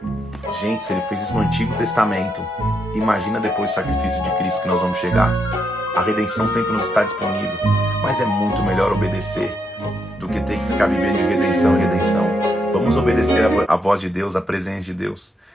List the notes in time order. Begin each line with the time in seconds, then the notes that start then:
0.04 C#2 C#6
0.46 G#4 C#5 D#5 E5 B5
0.68 A5
0.89 G#4 C#5 E5 G#5
1.12 F#5
1.32 E1 E2 B4 G#5
1.66 A5
1.75 G#4 C#5 E5 G#5
1.98 F#5
2.16 G#4 C#5 E5
2.38 G#5
2.60 A1 A2 A4 B5
3.01 A4 C#5 E5 A5
3.23 G#5
3.44 A4 C#5 D#5 E5 F#5
3.66 E5
3.86 C#2 C#3 C#5 F#5
4.20 G#5
4.28 A4 C#5 E5 F#5
4.50 E5
4.70 A4 C#5 E5 B5
5.04 A5
5.12 A#1 A#2 F#6
5.45 F6
5.54 F#4 C5 C#5 F#5 D#6
5.87 C#6
5.97 F#4 C#5 F#5 D#6
6.29 F6
6.39 A#1 A#2 A#4 D#6
6.80 F#4 C#5 F#5 C#6
7.03 C6
7.23 F#4 C#5 D#5 F#5 C#6
7.65 G#1 G#2 C6
8.08 D#4 G#4 G#5 A#5
8.29 G#5
8.50 A#1 A#2 C#4 F#4 C#5 F#5
8.72 A#5
8.94 G#1 G#2 D#5
9.39 D#4 G#4 C#5
9.83 G#1 G#2 D#4 G#4 C5
10.28 C#2 F3 G#3 C#5 F5 G#5
10.50 A#3
10.71 C4 F4 G#4 C#5
10.92 C#4
11.13 D#4 F4 G#4 C#5
11.36 C#4
11.57 F2 C4 G#4
11.79 A#3
11.99 G#3 F4 G#4 A#4 C#5
12.43 F4 G#4 C#5
12.85 D#2 F#3 A#3 F#4 A#4 D#5 F#5
13.07 C4
13.29 C#4 A#4 D#5 F#5
13.50 D#4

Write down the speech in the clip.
Gente, se ele fez isso no Antigo Testamento, imagina depois do sacrifício de Cristo que nós vamos chegar. A redenção sempre nos está disponível, mas é muito melhor obedecer do que ter que ficar vivendo de redenção e redenção. Vamos obedecer a voz de Deus, a presença de Deus.